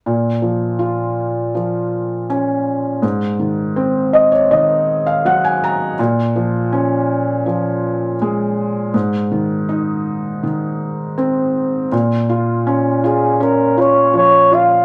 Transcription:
<<
  \new Staff \with { instrumentName = "Flugelhorn" } { \time 4/4 \key bes \minor \tempo 4 = 81 r1 | r1 | r1 | r1 |
r4. aes'8 bes'8 des''8 des''8 f''8 | }
  \new Staff \with { instrumentName = "Felt piano" } { \time 4/4 \key bes \minor r1 | r4. ees''16 des''16 ees''8. f''16 ges''16 aes''16 bes''8 | r1 | r1 |
r1 | }
  \new Staff \with { instrumentName = "Felt piano" } { \clef bass \time 4/4 \key bes \minor bes,8 f8 f'4 f4 des'4 | aes,8 ees8 c'4 ees4 ges4 | bes,8 f8 des'4 f4 aes4 | aes,8 ees8 ees'4 ees4 c'4 |
bes,8 f'8 des'8 f'8 des'8 f'8 f8 f'8 | }
>>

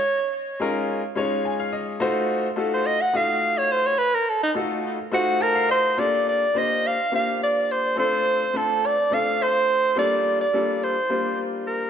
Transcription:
<<
  \new Staff \with { instrumentName = "Soprano saxophone" } { \time 7/8 \key f \phrygian \tempo 4 = 106 des''8 r2. | r4 r16 c''16 ees''16 ges''16 f''8. des''16 c''16 des''16 | ces''16 bes'16 a'16 ees'16 r4 ges'8 bes'8 c''8 | \key g \minor d''8 d''8 ees''8 f''8 f''8 d''8 c''8 |
c''4 a'8 d''8 f''8 c''4 | d''8. d''8. c''4 r8 bes'8 | }
  \new Staff \with { instrumentName = "Grand piano" } { \time 7/8 \key f \phrygian << { r2 r8 aes''16 f''16 ees''8 | r2. r8 | r2 r8 a''16 f''16 ees''8 | \key g \minor r2. r8 |
r2. r8 | r2. r8 | } \\ { r4 <aes des' ees' f' bes'>8 r8 <aes des' ees' f' des''>4. | <a ees' f' ges' c''>4 <a ees' f' ges' a'>8 r8 <a ees' f' ges' ees''>4. | r4 <a ees' f' ges' a'>8 r8 <a ees' f' ges' c''>4. | <bes d' f' g' a'>4 <bes d' f' g' c''>8 r8 <bes d' f' g' c''>4. |
<a c' d' f' a'>4 <a c' d' f' c''>8 r8 <a c' d' f' a'>4. | <g bes d' f' a'>4 <g bes d' f' a'>8 r8 <g bes d' f' c''>4. | } >> }
>>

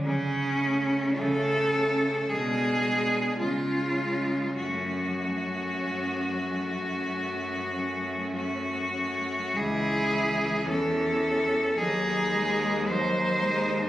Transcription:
<<
  \new Staff \with { instrumentName = "Cello" } { \time 4/4 \key fis \minor \tempo 4 = 53 cis'4 a'4 gis'4 eis'4 | fis'2. fis'4 | \key cis \minor gis'4 a'4 gis'4 bis'4 | }
  \new Staff \with { instrumentName = "Cello" } { \time 4/4 \key fis \minor r8 cis'4 cis'8 d'8 d'8 cis'8 cis'8 | cis'8 cis'4 cis'4 cis'4 cis'8 | \key cis \minor e'4 cis'4 dis'4 dis'4 | }
  \new Staff \with { instrumentName = "Cello" } { \clef bass \time 4/4 \key fis \minor r8 a4 a8 gis8 gis8 gis8 gis8 | a8 a4 a4 a4 a8 | \key cis \minor e2 fis8 gis8 fis8 gis8 | }
  \new Staff \with { instrumentName = "Cello" } { \clef bass \time 4/4 \key fis \minor cis4 cis4 b,4 cis4 | fis,4 fis,4 fis,4 fis,4 | \key cis \minor cis,4 e,4 dis,2 | }
>>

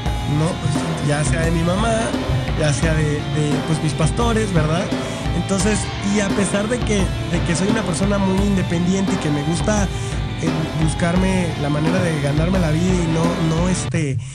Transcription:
<<
  \new Staff \with { instrumentName = "Lead electric guitar" } { \time 4/4 \key e \phrygian \tempo 4 = 86 <gis' gis''>8 <f' f''>4. <e' e''>8 <d' d''>8 <c' c''>8 <cis' cis''>8~ | <cis' cis''>8 <f' f''>8 <g' g''>4. r8 <e' e''>8 <g' g''>8~ | <g' g''>8 <f' f''>4. <e' e''>8 <d' d''>8 <c' c''>8 <d' d''>8~ | <d' d''>8 <f' f''>8 <g' g''>4. r8 <e' e''>8 <gis' gis''>8~ |
<gis' gis''>8 <f' f''>4. <e' e''>8 <d' d''>8 <e' e''>8 <d' d''>8 | }
  \new Staff \with { instrumentName = "Distorted electric guitar" } { \time 4/4 \key e \phrygian <e, b, e gis b e'>8 <e gis b e'>16 <e gis b e'>16 <e, b, e gis b e'>16 <e gis b e'>16 <e gis b e'>8. <e gis b e'>16 <e gis b e'>16 <e gis b e'>16 <e, b, e gis b e'>8 <e gis b e'>16 <e gis b e'>16 | <a, e a cis' e' a'>8 <a cis' e' a'>16 <a cis' e' a'>16 <a, e a cis' e' a'>16 <a cis' e' a'>16 <a cis' e' a'>8. <a cis' e' a'>16 <a cis' e' a'>16 <a cis' e' a'>16 <a, e a cis' e' a'>8 <a cis' e' a'>16 <a cis' e' a'>16 | <d, a, d a f'>8 <a, d a f'>16 <d a f'>16 <d, a, d a f'>16 <d a f'>16 <a, d a f'>8. <d a f'>16 <a, d a f'>16 <d a f'>16 <d, a, d a f'>8 <a, d a f'>16 <d a f'>16 | <g, d g b d' g'>8 <g b d' g'>16 <g b d' g'>16 <g, d g b d' g'>16 <g b d' g'>16 <g b d' g'>8. <g b d' g'>16 <g b d' g'>16 <g b d' g'>16 <g, d g b d' g'>8 <g b d' g'>16 <g b d' g'>16 |
<e, b, e gis b e'>8 <e gis b e'>16 <e gis b e'>16 <e, b, e gis b e'>16 <e gis b e'>16 <e gis b e'>8. <e gis b e'>16 <e gis b e'>16 <e gis b e'>16 <e, b, e gis b e'>8 <e gis b e'>16 <e gis b e'>16 | }
  \new Staff \with { instrumentName = "Distorted electric guitar" } { \time 4/4 \key e \phrygian <e, b, e gis b e'>4 <e, b, e gis b e'>8 <e gis b e'>8. <e gis b e'>16 <e gis b e'>16 <e gis b e'>16 <e, b, e gis b e'>8 <e gis b e'>16 <e gis b e'>16 | <a, e a cis' e' a'>4 <a, e a cis' e' a'>8 <a cis' e' a'>8. <a cis' e' a'>16 <a cis' e' a'>16 <a cis' e' a'>16 <a, e a cis' e' a'>8 <a cis' e' a'>16 <a cis' e' a'>16 | <d, a, d a f'>4 <d, a, d a f'>8 <a, d a f'>8. <d a f'>16 <a, d a f'>16 <d a f'>16 <d, a, d a f'>8 <a, d a f'>16 <d a f'>16 | <g, d g b d' g'>4 <g, d g b d' g'>8 <g b d' g'>8. <g b d' g'>16 <g b d' g'>16 <g b d' g'>16 <g, d g b d' g'>8 <g b d' g'>16 <g b d' g'>16 |
<e, b, e gis b e'>4 <e, b, e gis b e'>8 <e gis b e'>8. <e gis b e'>16 <e gis b e'>16 <e gis b e'>16 <e, b, e gis b e'>8 <e gis b e'>16 <e gis b e'>16 | }
  \new Staff \with { instrumentName = "Picked electric bass" } { \clef bass \time 4/4 \key e \phrygian e,,8 e,,8 e,8 e,,8 e,,8 b,,8 e,,8 d,8 | a,,8 a,,8 a,,8 g,,8 a,,8 a,,8 a,,4 | d,,8 d,,8 d,8 d,,8 d,,8 a,,8 d,,8 c,8 | g,,8 g,,8 g,,8 f,,8 g,,8 g,,8 f,,4 |
e,,8 e,,8 e,8 e,,8 e,,8 b,,8 e,,8 d,8 | }
  \new DrumStaff \with { instrumentName = "Drums" } \drummode { \time 4/4 <hho bd>4 <hho sn>8. bd16 <hho bd>8 <bd sn>16 sn16 <hho sn>8 bd8 | <hho bd>4 <hho sn>8. bd16 <hho bd>8 <bd sn>16 sn16 <hho sn>8 bd8 | <cymc bd>4 <hho sn>8. bd16 <hho bd>8 <bd sn>16 sn16 <hho sn>8 bd8 | <hho bd>4 <hho sn>8. bd16 <hho bd>8 bd8 <hho sn>8 bd8 |
<hho bd>4 <hho sn>8. bd16 <hho bd>8 <bd sn>16 sn16 <hho sn>8 bd8 | }
>>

